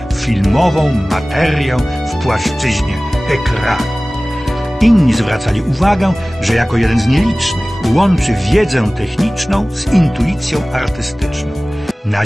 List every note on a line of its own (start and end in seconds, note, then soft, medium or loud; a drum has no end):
0.00 0.10 B2 medium
0.00 0.10 F#3 loud
0.00 0.11 B3 loud
0.00 0.43 D4 medium
0.00 0.44 F#4 medium
0.00 0.47 B4 medium
0.00 0.30 C#5 medium
0.00 0.45 D5 medium
0.00 0.46 E5 medium
0.00 0.12 F#5 medium
0.10 0.38 B1 loud
0.10 0.44 B3 medium
0.10 0.43 D4 medium
0.10 0.44 F#4 medium
0.10 kick medium
0.10 ride medium
0.27 shaker soft
0.43 0.72 D2 loud
0.43 0.78 D3 medium
0.43 1.41 D3 medium
0.43 0.77 A3 medium
0.43 0.96 D4 medium
0.43 0.77 D4 medium
0.43 0.97 F#4 medium
0.43 0.76 F#4 loud
0.43 0.97 A4 medium
0.43 0.97 D5 loud
0.43 1.08 E5 loud
0.43 kick loud
0.43 ride medium
0.43 shaker medium
0.61 shaker soft
0.77 1.06 D2 medium
0.77 1.10 A3 medium
0.77 1.11 D4 medium
0.77 1.11 F#4 medium
0.77 ride medium
0.94 shaker soft
1.11 1.39 D2 loud
1.11 1.77 D3 medium
1.11 1.77 A3 medium
1.11 1.64 D4 medium
1.11 1.79 D4 loud
1.11 1.64 F#4 medium
1.11 1.79 F#4 loud
1.11 1.64 A4 medium
1.11 1.64 E5 medium
1.11 1.75 F#5 medium
1.11 snare loud
1.11 clap loud
1.11 ride medium
1.11 shaker medium
1.29 shaker medium
1.45 1.73 D2 medium
1.45 ride medium
1.45 shaker medium
1.62 shaker soft
1.77 2.06 D2 medium
1.77 2.12 D3 medium
1.77 2.12 A3 medium
1.77 2.31 D4 medium
1.77 2.11 D4 medium
1.77 2.31 F#4 medium
1.77 2.10 F#4 medium
1.77 2.31 A4 medium
1.77 2.32 B4 medium
1.77 2.11 F#5 loud
1.77 kick medium
1.77 ride medium
1.77 shaker medium
1.95 ride soft
1.95 shaker soft
2.11 2.40 E2 loud
2.11 2.45 A3 medium
2.11 2.45 D4 medium
2.11 2.46 F#4 medium
2.11 2.80 A5 loud
2.11 ride medium
2.29 ride soft
2.29 shaker medium
2.45 2.74 D2 loud
2.45 2.79 D3 medium
2.45 2.80 A3 medium
2.45 2.98 D4 medium
2.45 2.79 D4 loud
2.45 2.98 F#4 medium
2.45 2.78 F#4 medium
2.45 2.98 A4 medium
2.45 2.99 D5 medium
2.45 snare loud
2.45 clap medium
2.45 ride medium
2.45 shaker medium
2.62 shaker medium
2.79 3.07 D2 medium
2.79 3.13 A3 medium
2.79 3.13 D4 medium
2.79 3.13 F#4 medium
2.79 5.45 B5 loud
2.79 kick loud
2.79 ride medium
2.96 shaker soft
3.12 3.41 B1 loud
3.12 4.10 B2 medium
3.12 3.47 B2 medium
3.12 3.47 F#3 medium
3.12 3.47 B3 loud
3.12 3.65 D4 medium
3.12 3.46 D4 medium
3.12 3.65 F#4 medium
3.12 3.45 F#4 loud
3.12 3.66 B4 medium
3.12 3.66 D5 loud
3.12 kick loud
3.12 ride medium
3.12 shaker medium
3.29 shaker soft
3.46 3.74 B1 loud
3.46 3.79 B3 medium
3.46 3.79 D4 medium
3.46 3.80 F#4 medium
3.46 kick loud
3.46 ride medium
3.46 shaker soft
3.62 shaker soft
3.79 4.08 B1 medium
3.79 4.47 B2 medium
3.79 4.46 F#3 medium
3.79 4.48 B3 loud
3.79 4.33 D4 medium
3.79 4.47 D4 loud
3.79 4.33 F#4 medium
3.79 4.48 F#4 loud
3.79 4.33 B4 medium
3.79 4.33 E5 loud
3.79 snare loud
3.79 clap loud
3.79 ride medium
3.79 shaker medium
3.96 shaker medium
4.14 4.42 B1 medium
4.14 ride medium
4.30 shaker soft
4.46 4.75 B1 loud
4.46 4.81 F#3 medium
4.46 4.82 B3 medium
4.46 5.00 D4 loud
4.46 4.81 D4 medium
4.46 5.00 F#4 medium
4.46 4.80 F#4 medium
4.46 5.00 B4 medium
4.46 5.00 D5 loud
4.46 kick medium
4.46 ride medium
4.46 shaker medium
4.64 ride soft
4.64 shaker soft
4.80 5.15 C#2 medium
4.80 5.15 B3 soft
4.80 5.15 D4 medium
4.80 5.15 F#4 medium
4.80 kick medium
4.80 ride medium
4.80 shaker medium
4.97 snare soft
4.97 shaker medium
5.14 5.43 B1 medium
5.14 5.49 B2 medium
5.14 5.49 F#3 medium
5.14 5.49 B3 medium
5.14 5.67 D4 medium
5.14 5.48 D4 loud
5.14 5.67 F#4 medium
5.14 5.47 F#4 medium
5.14 5.68 B4 medium
5.14 5.68 D5 medium
5.14 snare loud
5.14 clap medium
5.14 ride medium
5.14 shaker medium
5.32 shaker medium
5.48 5.76 B1 loud
5.48 5.83 B3 medium
5.48 5.83 D4 medium
5.48 5.82 F#4 medium
5.48 kick loud
5.48 open hi-hat medium
5.48 ride medium
5.48 shaker soft
5.67 shaker soft
5.82 6.10 E1 loud
5.82 6.50 E2 medium
5.82 6.50 B2 medium
5.82 6.80 E3 medium
5.82 6.48 E3 medium
5.82 6.48 G3 medium
5.82 6.35 E4 medium
5.82 6.49 E4 loud
5.82 6.35 G4 medium
5.82 6.50 G4 medium
5.82 6.35 B4 medium
5.82 6.46 E5 medium
5.82 6.36 E5 medium
5.82 kick medium
5.82 closed hi-hat loud
5.82 shaker medium
6.00 shaker soft
6.15 6.43 E1 medium
6.15 closed hi-hat medium
6.15 shaker soft
6.33 shaker soft
6.49 6.77 E1 medium
6.49 6.83 E3 medium
6.49 6.83 G3 medium
6.49 7.02 E4 medium
6.49 6.82 E4 medium
6.49 7.02 G4 medium
6.49 6.81 G4 medium
6.49 7.02 B4 medium
6.49 6.84 F#5 medium
6.49 7.03 F#5 medium
6.49 snare loud
6.49 clap medium
6.49 closed hi-hat medium
6.49 shaker medium
6.68 shaker medium
6.83 7.11 E1 medium
6.83 7.16 E3 soft
6.83 7.16 G3 soft
6.83 7.16 E4 medium
6.83 7.16 G4 medium
6.83 7.17 G5 medium
6.83 kick medium
6.83 closed hi-hat medium
6.83 shaker soft
7.01 shaker soft
7.16 7.45 E1 medium
7.16 7.84 E2 loud
7.16 7.84 B2 medium
7.16 7.82 E3 medium
7.16 7.83 G3 medium
7.16 7.69 E4 medium
7.16 7.84 E4 medium
7.16 7.69 G4 medium
7.16 7.84 G4 loud
7.16 7.70 B4 medium
7.16 7.70 D5 medium
7.16 7.84 B5 loud
7.16 kick medium
7.16 closed hi-hat medium
7.16 shaker medium
7.35 shaker soft
7.50 7.78 F#1 medium
7.50 closed hi-hat medium
7.50 shaker soft
7.68 snare soft
7.68 shaker soft
7.83 8.12 E1 medium
7.83 8.18 E3 medium
7.83 8.18 G3 medium
7.83 8.18 E4 medium
7.83 8.18 G4 medium
7.83 8.17 G4 medium
7.83 8.17 B4 medium
7.83 8.19 E5 medium
7.83 8.16 G5 medium
7.83 snare loud
7.83 clap medium
7.83 closed hi-hat medium
7.83 shaker medium
8.02 shaker medium
8.17 8.73 B1 medium
8.17 9.15 B2 medium
8.17 9.20 B2 medium
8.17 9.18 F#3 medium
8.17 9.18 B3 medium
8.17 8.99 D4 medium
8.17 9.20 D4 medium
8.17 9.20 F#4 medium
8.17 8.99 F#4 medium
8.17 8.99 B4 medium
8.17 9.00 D5 medium
8.17 9.19 F#5 medium
8.17 kick medium
8.17 closed hi-hat medium
8.36 shaker soft
8.52 kick medium
8.52 closed hi-hat medium
8.52 shaker medium
8.70 shaker soft
8.85 9.13 B1 medium
8.85 closed hi-hat medium
8.85 shaker soft
9.02 shaker soft
9.18 9.47 B1 medium
9.18 9.53 F#3 medium
9.18 9.53 B3 medium
9.18 9.71 D4 medium
9.18 9.52 D4 medium
9.18 9.72 F#4 medium
9.18 9.52 F#4 medium
9.18 9.72 B4 medium
9.18 9.72 D5 medium
9.18 snare loud
9.18 clap medium
9.18 closed hi-hat medium
9.18 shaker medium
9.37 shaker medium
9.53 9.80 B1 medium
9.53 9.86 B3 soft
9.53 9.86 D4 medium
9.53 9.87 F#4 medium
9.53 kick medium
9.53 closed hi-hat medium
9.53 shaker medium
9.70 shaker soft
9.86 10.14 B1 loud
9.86 10.54 B2 medium
9.86 10.53 F#3 medium
9.86 10.53 B3 loud
9.86 10.39 D4 loud
9.86 10.55 D4 medium
9.86 10.39 F#4 medium
9.86 10.55 F#4 loud
9.86 10.39 B4 medium
9.86 10.40 E5 loud
9.86 kick medium
9.86 closed hi-hat medium
9.86 shaker medium
10.04 shaker soft
10.20 10.48 B1 medium
10.20 kick medium
10.20 closed hi-hat medium
10.20 shaker soft
10.37 snare soft
10.37 shaker soft
10.53 10.82 B1 medium
10.53 10.88 F#3 medium
10.53 10.88 B3 medium
10.53 11.06 D4 medium
10.53 10.87 D4 medium
10.53 11.06 F#4 medium
10.53 10.86 F#4 medium
10.53 11.07 B4 medium
10.53 10.61 D5 medium
10.53 snare loud
10.53 clap medium
10.53 closed hi-hat medium
10.53 shaker medium
10.61 11.10 E5 medium
10.71 shaker medium
10.88 11.15 B1 medium
10.88 11.21 B3 soft
10.88 11.21 D4 medium
10.88 11.21 F#4 medium
10.88 kick medium
10.88 closed hi-hat medium
11.05 shaker soft
11.20 11.49 D2 loud
11.20 11.88 D3 medium
11.20 11.91 D3 medium
11.20 11.88 A3 medium
11.20 11.73 D4 medium
11.20 11.89 D4 loud
11.20 11.74 F#4 medium
11.20 11.89 F#4 loud
11.20 11.74 A4 medium
11.20 11.74 D5 medium
11.20 kick loud
11.20 closed hi-hat loud
11.20 shaker medium
11.39 shaker soft
11.55 11.83 D2 loud
11.55 closed hi-hat medium
11.55 shaker soft
11.72 shaker soft
11.88 11.91 D4 medium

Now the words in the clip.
filmową materię w płaszczyźnie ekranu. Inni zwracali uwagę, że jako jeden z nielicznych łączy wiedzę techniczną z intuicją artystyczną. Na